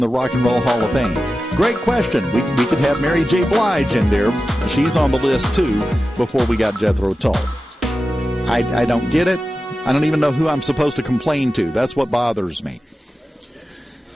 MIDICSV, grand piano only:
0, 0, Header, 1, 2, 480
1, 0, Start_track
1, 0, Key_signature, 5, "major"
1, 0, Tempo, 476190
1, 207, Time_signature, 4, 2, 24, 8
1, 12951, End_track
2, 0, Start_track
2, 0, Title_t, "Grand piano"
2, 0, Program_c, 0, 0
2, 445, Note_on_c, 0, 59, 82
2, 445, Note_on_c, 0, 63, 73
2, 445, Note_on_c, 0, 66, 73
2, 446, Note_on_c, 0, 70, 90
2, 597, Note_off_c, 0, 59, 0
2, 597, Note_off_c, 0, 63, 0
2, 597, Note_off_c, 0, 66, 0
2, 597, Note_off_c, 0, 70, 0
2, 811, Note_on_c, 0, 59, 86
2, 811, Note_on_c, 0, 63, 84
2, 811, Note_on_c, 0, 66, 80
2, 811, Note_on_c, 0, 71, 95
2, 899, Note_off_c, 0, 59, 0
2, 899, Note_off_c, 0, 63, 0
2, 899, Note_off_c, 0, 66, 0
2, 899, Note_off_c, 0, 71, 0
2, 1166, Note_on_c, 0, 59, 83
2, 1166, Note_on_c, 0, 63, 77
2, 1166, Note_on_c, 0, 66, 78
2, 1166, Note_on_c, 0, 68, 88
2, 1262, Note_off_c, 0, 59, 0
2, 1262, Note_off_c, 0, 63, 0
2, 1262, Note_off_c, 0, 66, 0
2, 1262, Note_off_c, 0, 68, 0
2, 1646, Note_on_c, 0, 59, 85
2, 1646, Note_on_c, 0, 63, 81
2, 1646, Note_on_c, 0, 66, 79
2, 1646, Note_on_c, 0, 70, 95
2, 1742, Note_off_c, 0, 59, 0
2, 1742, Note_off_c, 0, 63, 0
2, 1742, Note_off_c, 0, 66, 0
2, 1742, Note_off_c, 0, 70, 0
2, 2011, Note_on_c, 0, 66, 74
2, 2011, Note_on_c, 0, 71, 97
2, 2012, Note_on_c, 0, 59, 85
2, 2012, Note_on_c, 0, 63, 77
2, 2099, Note_off_c, 0, 59, 0
2, 2099, Note_off_c, 0, 63, 0
2, 2099, Note_off_c, 0, 66, 0
2, 2099, Note_off_c, 0, 71, 0
2, 2366, Note_on_c, 0, 59, 80
2, 2366, Note_on_c, 0, 61, 72
2, 2366, Note_on_c, 0, 64, 70
2, 2366, Note_on_c, 0, 68, 89
2, 2517, Note_off_c, 0, 59, 0
2, 2517, Note_off_c, 0, 61, 0
2, 2517, Note_off_c, 0, 64, 0
2, 2517, Note_off_c, 0, 68, 0
2, 2732, Note_on_c, 0, 59, 84
2, 2732, Note_on_c, 0, 61, 79
2, 2732, Note_on_c, 0, 64, 85
2, 2732, Note_on_c, 0, 70, 101
2, 2819, Note_off_c, 0, 59, 0
2, 2819, Note_off_c, 0, 61, 0
2, 2819, Note_off_c, 0, 64, 0
2, 2819, Note_off_c, 0, 70, 0
2, 3086, Note_on_c, 0, 59, 84
2, 3086, Note_on_c, 0, 61, 75
2, 3086, Note_on_c, 0, 64, 76
2, 3086, Note_on_c, 0, 66, 90
2, 3182, Note_off_c, 0, 59, 0
2, 3182, Note_off_c, 0, 61, 0
2, 3182, Note_off_c, 0, 64, 0
2, 3182, Note_off_c, 0, 66, 0
2, 3566, Note_on_c, 0, 59, 88
2, 3566, Note_on_c, 0, 61, 84
2, 3566, Note_on_c, 0, 64, 84
2, 3566, Note_on_c, 0, 68, 92
2, 3662, Note_off_c, 0, 59, 0
2, 3662, Note_off_c, 0, 61, 0
2, 3662, Note_off_c, 0, 64, 0
2, 3662, Note_off_c, 0, 68, 0
2, 3932, Note_on_c, 0, 59, 87
2, 3932, Note_on_c, 0, 61, 76
2, 3932, Note_on_c, 0, 64, 80
2, 3932, Note_on_c, 0, 70, 94
2, 4019, Note_off_c, 0, 59, 0
2, 4019, Note_off_c, 0, 61, 0
2, 4019, Note_off_c, 0, 64, 0
2, 4019, Note_off_c, 0, 70, 0
2, 4286, Note_on_c, 0, 59, 80
2, 4286, Note_on_c, 0, 63, 73
2, 4286, Note_on_c, 0, 66, 73
2, 4286, Note_on_c, 0, 68, 89
2, 4437, Note_off_c, 0, 59, 0
2, 4437, Note_off_c, 0, 63, 0
2, 4437, Note_off_c, 0, 66, 0
2, 4437, Note_off_c, 0, 68, 0
2, 4651, Note_on_c, 0, 59, 91
2, 4651, Note_on_c, 0, 66, 81
2, 4651, Note_on_c, 0, 70, 105
2, 4652, Note_on_c, 0, 63, 81
2, 4739, Note_off_c, 0, 59, 0
2, 4739, Note_off_c, 0, 63, 0
2, 4739, Note_off_c, 0, 66, 0
2, 4739, Note_off_c, 0, 70, 0
2, 5006, Note_on_c, 0, 59, 88
2, 5006, Note_on_c, 0, 63, 80
2, 5006, Note_on_c, 0, 66, 82
2, 5006, Note_on_c, 0, 68, 97
2, 5102, Note_off_c, 0, 59, 0
2, 5102, Note_off_c, 0, 63, 0
2, 5102, Note_off_c, 0, 66, 0
2, 5102, Note_off_c, 0, 68, 0
2, 5486, Note_on_c, 0, 59, 88
2, 5486, Note_on_c, 0, 63, 79
2, 5486, Note_on_c, 0, 66, 80
2, 5486, Note_on_c, 0, 68, 95
2, 5582, Note_off_c, 0, 59, 0
2, 5582, Note_off_c, 0, 63, 0
2, 5582, Note_off_c, 0, 66, 0
2, 5582, Note_off_c, 0, 68, 0
2, 5851, Note_on_c, 0, 59, 90
2, 5851, Note_on_c, 0, 63, 77
2, 5851, Note_on_c, 0, 66, 78
2, 5851, Note_on_c, 0, 70, 97
2, 5939, Note_off_c, 0, 59, 0
2, 5939, Note_off_c, 0, 63, 0
2, 5939, Note_off_c, 0, 66, 0
2, 5939, Note_off_c, 0, 70, 0
2, 7886, Note_on_c, 0, 59, 87
2, 7886, Note_on_c, 0, 63, 76
2, 7886, Note_on_c, 0, 66, 80
2, 7886, Note_on_c, 0, 70, 94
2, 11939, Note_off_c, 0, 59, 0
2, 11939, Note_off_c, 0, 63, 0
2, 11939, Note_off_c, 0, 66, 0
2, 11939, Note_off_c, 0, 70, 0
2, 12951, End_track
0, 0, End_of_file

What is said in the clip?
the Rock and Roll Hall of Fame? Great question. We we could have Mary J. Blige in there. She's on the list too. Before we got Jethro Tull, I I don't get it. I don't even know who I'm supposed to complain to. That's what bothers me.